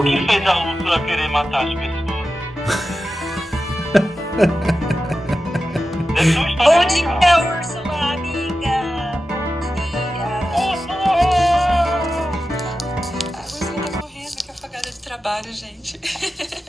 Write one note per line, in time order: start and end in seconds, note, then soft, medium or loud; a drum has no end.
0.00 0.12 B1 medium
0.00 0.26 D3 medium
0.00 0.26 D4 medium
0.00 0.15 G4 medium
0.00 0.15 B4 loud
0.00 0.26 D5 medium
0.00 high conga soft
0.15 0.90 E2 medium
0.15 0.24 F#4 medium
0.15 0.24 A4 loud
0.15 high conga medium
0.15 low timbale medium
0.15 low agogo loud
0.15 claves medium
0.32 0.58 G3 medium
0.32 0.58 G4 medium
0.32 0.62 G4 medium
0.32 0.58 B4 medium
0.32 0.62 C#5 loud
0.32 high conga medium
0.48 high conga soft
0.48 low agogo loud
0.48 claves medium
0.64 0.90 E3 medium
0.64 0.90 E4 medium
0.64 0.89 G4 medium
0.64 0.88 B4 loud
0.64 0.90 E5 medium
0.64 high conga soft
0.80 high conga loud
0.80 low timbale medium
0.80 low agogo medium
0.89 0.96 B4 medium
0.96 1.41 D2 loud
0.96 1.22 A3 medium
0.96 1.28 F#4 medium
0.96 1.22 A4 medium
0.96 1.28 A4 medium
0.96 1.23 D5 medium
0.96 low conga medium
0.96 low agogo loud
0.96 claves medium
1.12 high conga soft
1.28 1.54 A3 medium
1.28 1.54 A4 medium
1.28 1.54 D5 medium
1.28 high conga soft
1.28 low agogo medium
1.44 2.18 D2 loud
1.44 high conga soft
1.44 low timbale medium
1.44 low agogo medium
1.60 1.73 E3 medium
1.60 1.73 E4 medium
1.60 1.74 E5 medium
1.60 low agogo loud
1.60 claves medium
1.76 2.02 E3 medium
1.76 2.03 E4 medium
1.76 1.91 F#4 medium
1.76 1.91 A4 medium
1.76 2.03 E5 medium
1.76 high conga soft
1.76 low agogo medium
1.92 2.00 G4 medium
1.92 2.00 B4 medium
1.92 high conga soft
1.92 low agogo medium
2.08 2.21 A3 medium
2.08 2.21 A4 medium
2.08 2.23 A4 medium
2.08 2.23 C#5 medium
2.08 2.22 D5 medium
2.08 high conga loud
2.08 low timbale medium
2.08 low agogo loud
2.08 claves medium
2.24 2.69 B1 medium
2.24 2.50 D3 medium
2.24 2.51 D4 medium
2.24 2.41 G4 medium
2.24 2.39 B4 medium
2.24 2.51 D5 medium
2.24 high conga soft
2.40 2.48 F#4 medium
2.40 2.48 B4 medium
2.40 high conga soft
2.40 low agogo medium
2.56 2.82 D3 medium
2.56 2.83 D4 medium
2.56 3.01 F#4 medium
2.56 3.01 A4 medium
2.56 2.83 D5 medium
2.56 high conga soft
2.72 3.47 E2 medium
2.72 high conga medium
2.72 low timbale medium
2.72 low agogo loud
2.72 claves medium
2.89 3.15 G3 medium
2.89 3.15 G4 medium
2.89 3.15 B4 medium
2.89 high conga medium
3.04 3.36 G4 medium
3.04 3.36 B4 loud
3.04 high conga soft
3.04 low agogo loud
3.04 claves medium
3.21 3.47 E3 medium
3.21 3.47 E4 medium
3.21 3.47 E5 medium
3.21 high conga soft
3.37 3.44 G4 medium
3.37 3.44 C#5 loud
3.37 high conga loud
3.37 low timbale medium
3.37 low agogo medium
3.52 3.82 D2 medium
3.52 3.79 A3 medium
3.52 3.79 A4 medium
3.52 4.13 A4 medium
3.52 4.13 D5 loud
3.52 3.79 D5 medium
3.52 low conga medium
3.52 low agogo loud
3.52 claves medium
3.69 high conga soft
3.69 low conga medium
3.84 3.99 C#2 medium
3.84 4.11 A3 medium
3.84 4.11 A4 medium
3.84 4.11 D5 medium
3.84 high conga soft
3.84 low agogo medium
4.16 4.30 E3 medium
4.16 4.47 A3 medium
4.16 4.46 D4 loud
4.16 4.30 E4 medium
4.16 4.30 E5 medium
4.32 4.77 D2 loud
4.32 4.46 E3 medium
4.32 4.46 E4 medium
4.32 4.46 E5 medium
4.32 high conga soft
4.32 low agogo medium
4.49 4.65 G3 medium
4.49 4.65 B3 loud
4.49 4.75 D4 medium
4.49 4.75 D5 medium
4.49 4.75 D6 medium
4.49 high conga soft
4.49 low agogo medium
4.65 4.80 F#3 medium
4.65 4.81 A3 loud
4.65 high conga loud
4.65 low timbale medium
4.65 low agogo loud
4.65 claves medium
4.80 5.25 B1 loud
4.80 4.94 D3 loud
4.80 5.11 F#3 medium
4.80 5.10 B3 loud
4.80 4.94 D4 medium
4.80 4.94 D5 loud
4.80 high conga soft
4.97 5.10 F#3 medium
4.97 5.10 F#4 medium
4.97 5.10 F#5 medium
4.97 high conga soft
4.97 low agogo medium
5.13 5.27 F#3 medium
5.13 5.28 A3 loud
5.13 5.39 D4 medium
5.13 5.39 D5 medium
5.13 5.40 D6 medium
5.13 high conga soft
5.28 6.03 E2 loud
5.28 5.61 D3 medium
5.28 5.61 F#3 medium
5.28 high conga medium
5.28 low timbale medium
5.28 low agogo loud
5.28 claves medium
5.45 5.71 B3 medium
5.45 5.71 B4 medium
5.45 5.71 B5 medium
5.45 high conga medium
5.61 5.69 B2 medium
5.61 5.68 E3 medium
5.61 high conga soft
5.61 low agogo loud
5.61 claves medium
5.77 6.22 C#3 medium
5.77 6.03 E3 loud
5.77 6.22 E3 medium
5.77 6.03 E4 medium
5.77 6.03 D5 medium
5.77 high conga soft
5.93 high conga loud
5.93 low timbale medium
5.93 low agogo medium
6.09 6.39 D2 loud
6.09 6.22 A3 medium
6.09 6.22 A4 medium
6.09 6.22 A5 medium
6.09 low conga medium
6.09 low agogo loud
6.09 claves medium
6.25 6.38 E3 medium
6.25 6.38 E4 medium
6.25 6.38 E5 medium
6.25 high conga soft
6.41 6.56 C#2 medium
6.41 6.67 D4 medium
6.41 6.67 D5 medium
6.41 6.68 D6 medium
6.41 high conga soft
6.41 low agogo medium
6.57 7.31 D2 loud
6.57 high conga soft
6.57 low timbale medium
6.57 low agogo medium
6.73 6.86 A3 medium
6.73 7.03 B3 medium
6.73 7.03 D4 loud
6.73 6.86 A4 medium
6.73 6.86 A5 medium
6.73 low agogo loud
6.73 claves medium
6.89 7.02 E3 medium
6.89 7.02 E4 medium
6.89 7.02 E5 medium
6.89 high conga soft
6.89 low agogo medium
7.05 7.20 G3 medium
7.05 7.20 B3 loud
7.05 7.31 D4 medium
7.05 7.31 D5 medium
7.05 7.32 D6 medium
7.05 high conga soft
7.05 low agogo medium
7.21 7.29 F#3 medium
7.21 7.29 A3 loud
7.21 high conga loud
7.21 low timbale medium
7.21 low agogo loud
7.21 claves medium
7.37 7.82 B1 medium
7.37 7.50 D3 loud
7.37 7.68 F#3 loud
7.37 7.68 B3 loud
7.37 7.50 D4 loud
7.37 7.50 D5 loud
7.37 high conga soft
7.53 7.66 F#3 medium
7.53 7.66 F#4 medium
7.53 7.67 F#5 medium
7.53 high conga soft
7.53 low agogo medium
7.69 7.85 F#3 medium
7.69 7.85 A3 loud
7.69 7.95 D4 medium
7.69 7.95 D5 medium
7.69 7.96 D6 medium
7.69 high conga soft
7.85 8.59 E2 loud
7.85 8.15 D3 medium
7.85 8.16 F#3 medium
7.85 high conga medium
7.85 low timbale medium
7.85 low agogo loud
7.85 claves medium
8.01 8.28 B3 medium
8.01 8.28 B4 medium
8.01 8.28 B5 medium
8.01 high conga medium
8.17 8.34 B2 medium
8.17 8.32 E3 loud
8.17 high conga soft
8.17 low agogo loud
8.17 claves medium
8.34 8.78 C#3 medium
8.34 8.60 E3 medium
8.34 8.78 E3 medium
8.34 8.60 E4 loud
8.34 8.60 D5 medium
8.34 high conga soft
8.49 high conga loud
8.49 low timbale medium
8.49 low agogo medium
8.65 8.95 D2 medium
8.65 8.78 A3 medium
8.65 8.79 A4 medium
8.65 8.79 A5 medium
8.65 low conga medium
8.65 low agogo loud
8.65 claves medium
8.81 8.94 E3 medium
8.81 8.94 E4 medium
8.81 8.95 E5 medium
8.81 high conga soft
8.97 9.12 C#2 medium
8.97 9.23 D4 medium
8.97 9.24 D5 medium
8.97 9.24 D6 medium
8.97 high conga soft
8.97 low agogo medium
9.13 9.88 D2 loud
9.13 high conga soft
9.13 low timbale medium
9.13 low agogo medium
9.29 9.42 A3 medium
9.29 9.60 B3 medium
9.29 9.59 D4 loud
9.29 9.43 A4 medium
9.29 9.43 A5 medium
9.29 high conga medium
9.29 low agogo loud
9.29 claves medium
9.45 9.58 E3 medium
9.45 9.59 E4 medium
9.45 9.59 E5 medium
9.45 high conga soft
9.45 low agogo medium
9.61 9.77 G3 medium
9.61 9.76 B3 loud
9.61 9.88 D4 medium
9.61 9.88 D5 medium
9.61 9.88 D6 medium
9.61 high conga soft
9.61 low agogo medium
9.77 9.85 F#3 medium
9.77 9.84 A3 medium
9.77 high conga loud
9.77 low timbale medium
9.77 low agogo loud
9.77 claves medium
9.93 10.38 B1 medium
9.93 10.06 D3 loud
9.93 10.24 F#3 medium
9.93 10.23 B3 loud
9.93 10.07 D4 loud
9.93 10.07 D5 loud
9.93 high conga soft
10.09 10.22 F#3 medium
10.09 10.22 F#4 medium
10.09 10.23 F#5 medium
10.09 high conga soft
10.09 low agogo medium
10.25 10.39 F#3 medium
10.25 10.41 A3 loud
10.25 10.51 D4 medium
10.25 10.52 D5 medium
10.25 10.52 D6 medium
10.25 high conga soft
10.41 11.16 E2 loud
10.41 10.74 D3 medium
10.41 10.73 F#3 loud
10.41 high conga medium
10.41 low timbale medium
10.41 low agogo loud
10.41 claves medium
10.57 10.84 B3 medium
10.57 10.84 B4 medium
10.57 10.84 B5 medium
10.57 high conga medium
10.72 10.89 B2 medium
10.72 10.87 E3 medium
10.72 high conga soft
10.72 low agogo loud
10.72 claves medium
10.88 11.34 C#3 medium
10.88 11.33 E3 medium
10.88 11.16 E3 loud
10.88 11.16 E4 loud
10.88 11.16 D5 medium
10.88 high conga soft
11.06 high conga loud
11.06 low timbale medium
11.06 low agogo medium
11.21 11.51 D2 medium
11.21 11.34 A3 medium
11.21 11.34 A4 medium
11.21 11.35 A5 medium
11.21 low conga loud
11.21 low agogo loud
11.21 claves medium
11.38 11.51 E3 medium
11.38 11.51 E4 medium
11.38 11.51 E5 medium
11.38 high conga soft
11.38 low conga medium
11.53 11.68 C#2 medium
11.53 11.80 D4 medium
11.53 11.80 D5 medium
11.53 11.80 D6 medium
11.53 high conga soft
11.53 low agogo medium
11.69 12.44 D2 loud
11.69 high conga soft
11.69 low timbale medium
11.69 low agogo medium
11.85 11.98 A3 medium
11.85 12.16 B3 loud
11.85 12.15 D4 loud
11.85 11.99 A4 medium
11.85 11.99 A5 medium
11.85 low agogo loud
11.85 claves medium
12.01 12.15 E3 medium
12.01 12.15 E4 medium
12.01 12.15 E5 medium
12.01 high conga soft
12.01 low agogo medium
12.17 12.50 G3 medium
12.17 12.49 B3 loud
12.17 12.44 D4 medium
12.17 12.44 D5 medium
12.17 12.44 D6 medium
12.17 high conga soft
12.17 low agogo medium
12.33 high conga loud
12.33 low timbale medium
12.33 low agogo loud
12.33 claves medium
12.49 12.94 B1 medium
12.49 12.63 D3 loud
12.49 12.80 F#3 medium
12.49 12.79 A3 loud
12.49 12.63 D4 loud
12.49 12.63 D5 loud
12.49 high conga soft
12.65 12.78 F#3 medium
12.65 12.79 F#4 medium
12.65 12.79 F#5 medium
12.65 high conga soft
12.65 low agogo medium
12.81 13.12 G3 medium
12.81 13.13 B3 loud
12.81 13.08 D4 medium
12.81 13.08 D5 medium
12.81 13.08 D6 medium
12.81 high conga soft
12.97 13.27 E2 loud
12.97 high conga medium
12.97 low timbale loud
12.97 low agogo loud
12.97 claves medium
13.13 13.29 E3 medium
13.13 13.28 G3 loud
13.13 13.26 B3 medium
13.13 13.27 B4 medium
13.13 13.27 B5 medium
13.13 high conga medium
13.61 13.73 E2 loud
13.61 13.69 D3 medium
13.61 13.69 E3 loud
13.61 13.69 G3 medium
13.61 13.71 E4 loud
13.61 13.72 G4 loud
13.61 13.72 B4 loud
13.61 high conga loud
13.61 high timbale loud
13.61 claves loud
13.77 13.89 E2 medium
13.77 13.85 D3 loud
13.77 13.85 E3 loud
13.77 13.85 G3 loud
13.77 13.88 E4 loud
13.77 13.88 G4 loud
13.77 13.88 B4 loud
13.77 high conga loud
13.77 high timbale loud
13.77 claves loud
13.93 14.01 D2 loud
13.93 14.01 E3 loud
13.93 14.01 F#3 loud
13.93 14.01 A3 loud
13.93 14.01 F#4 loud
13.93 14.01 A4 medium
13.93 14.01 D5 medium
13.93 high conga loud
13.93 high timbale loud
13.93 claves loud